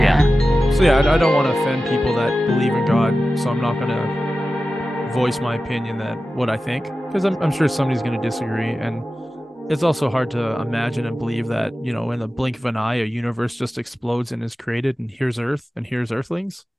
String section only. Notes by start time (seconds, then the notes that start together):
Already playing: D#3 C4 F4 G#4
2.90 D3 A#3 G4 A#4
6.24 D#3 C4 F4 G#4
9.57 D3 A#3 G4 A#4